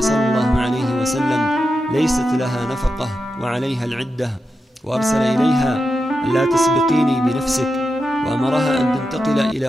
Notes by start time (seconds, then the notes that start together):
0.01 A3
0.40 B3
0.78 D4
0.83 C4
1.17 D4
1.57 D#4
1.97 B3 C4
2.39 G3
4.93 A3
5.34 B3
5.72 C4
6.10 D4
6.30 F4
6.51 E4
6.89 B3
7.27 C4
8.01 D4
8.39 C4
8.77 B3
8.97 G3
9.17 A3